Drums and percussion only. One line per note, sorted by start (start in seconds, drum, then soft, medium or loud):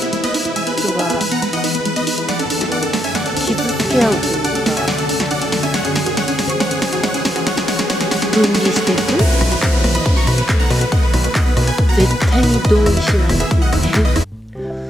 0.02 closed hi-hat medium
0.13 closed hi-hat medium
0.24 closed hi-hat medium
0.34 open hi-hat medium
0.45 closed hi-hat medium
0.56 closed hi-hat medium
0.67 closed hi-hat medium
0.78 open hi-hat loud
0.88 closed hi-hat medium
0.99 closed hi-hat medium
1.10 closed hi-hat medium
1.21 open hi-hat medium
1.32 closed hi-hat medium
1.42 closed hi-hat medium
1.53 closed hi-hat medium
1.64 open hi-hat loud
1.75 closed hi-hat medium
1.85 closed hi-hat medium
1.96 closed hi-hat medium
2.07 open hi-hat medium
2.18 closed hi-hat medium
2.29 snare soft
2.29 closed hi-hat medium
2.39 closed hi-hat medium
2.50 open hi-hat loud
2.61 snare soft
2.61 closed hi-hat medium
2.72 closed hi-hat medium
2.83 closed hi-hat medium
2.93 snare soft
2.93 open hi-hat medium
3.04 closed hi-hat medium
3.15 snare soft
3.15 closed hi-hat medium
3.26 closed hi-hat medium
3.37 open hi-hat loud
3.47 closed hi-hat medium
3.58 closed hi-hat medium
3.69 closed hi-hat medium
3.80 snare medium
3.80 open hi-hat medium
3.90 closed hi-hat medium
4.01 snare medium
4.01 closed hi-hat medium
4.12 closed hi-hat medium
4.23 open hi-hat loud
4.34 closed hi-hat medium
4.45 closed hi-hat medium
4.55 closed hi-hat medium
4.66 snare medium
4.66 open hi-hat medium
4.77 closed hi-hat medium
4.88 snare medium
4.88 closed hi-hat medium
4.98 closed hi-hat medium
5.09 open hi-hat loud
5.20 snare medium
5.20 closed hi-hat medium
5.31 closed hi-hat medium
5.42 closed hi-hat medium
5.52 snare medium
5.52 open hi-hat medium
5.63 closed hi-hat medium
5.74 snare medium
5.74 closed hi-hat medium
5.85 closed hi-hat medium
5.96 snare medium
5.96 open hi-hat loud
6.06 closed hi-hat medium
6.17 snare medium
6.17 closed hi-hat medium
6.28 closed hi-hat medium
6.39 snare medium
6.39 open hi-hat medium
6.50 closed hi-hat medium
6.60 snare medium
6.60 closed hi-hat medium
6.71 closed hi-hat medium
6.82 snare medium
6.82 open hi-hat loud
6.93 closed hi-hat medium
7.03 snare medium
7.03 closed hi-hat medium
7.14 closed hi-hat medium
7.25 snare medium
7.25 open hi-hat medium
7.36 closed hi-hat medium
7.47 snare medium
7.47 closed hi-hat medium
7.57 snare medium
7.57 closed hi-hat medium
7.68 snare medium
7.68 open hi-hat loud
7.79 snare medium
7.79 closed hi-hat medium
7.90 snare medium
7.90 closed hi-hat medium
8.01 snare medium
8.01 closed hi-hat medium
8.11 snare loud
8.11 open hi-hat medium
8.22 snare medium
8.22 closed hi-hat medium
8.33 snare loud
8.33 closed hi-hat medium
8.44 snare medium
8.44 closed hi-hat medium
8.54 snare loud
8.54 open hi-hat loud
8.65 snare medium
8.65 closed hi-hat medium
8.76 snare loud
8.76 closed hi-hat medium
8.87 snare medium
8.87 closed hi-hat medium
8.98 snare loud
8.98 open hi-hat medium
9.09 snare medium
9.09 closed hi-hat medium
9.19 kick loud
9.19 closed hi-hat medium
9.19 crash loud
9.41 cross-stick medium
9.41 open hi-hat loud
9.52 closed hi-hat medium
9.62 kick loud
9.62 clap loud
9.62 closed hi-hat medium
9.84 cross-stick medium
9.84 open hi-hat medium
9.95 closed hi-hat medium
10.06 kick loud
10.06 closed hi-hat medium
10.27 cross-stick medium
10.27 open hi-hat loud
10.38 closed hi-hat medium
10.49 kick loud
10.49 clap loud
10.49 closed hi-hat medium
10.70 cross-stick medium
10.70 open hi-hat loud
10.81 closed hi-hat medium
10.92 kick loud
10.92 closed hi-hat medium
11.14 cross-stick medium
11.14 open hi-hat loud
11.24 closed hi-hat medium
11.35 kick loud
11.35 clap loud
11.35 closed hi-hat medium
11.57 cross-stick medium
11.57 open hi-hat medium
11.68 closed hi-hat medium
11.78 kick loud
11.78 closed hi-hat medium
12.00 open hi-hat loud
12.11 closed hi-hat medium
12.21 kick loud
12.21 clap loud
12.21 closed hi-hat medium
12.43 open hi-hat loud
12.54 closed hi-hat medium
12.65 kick loud
12.65 closed hi-hat medium
12.86 cross-stick medium
12.86 open hi-hat loud
12.97 closed hi-hat medium
13.08 kick loud
13.08 clap loud
13.08 closed hi-hat medium
13.29 cross-stick medium
13.29 open hi-hat medium
13.40 closed hi-hat medium
13.51 kick loud
13.51 closed hi-hat medium
13.73 cross-stick medium
13.73 open hi-hat loud
13.83 closed hi-hat medium
13.94 kick loud
13.94 clap loud
13.94 closed hi-hat medium
14.16 cross-stick medium
14.16 open hi-hat loud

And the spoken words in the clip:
人がこう傷つけ合うというか、えー、分離していく、うん、絶対に同意しないっていうね。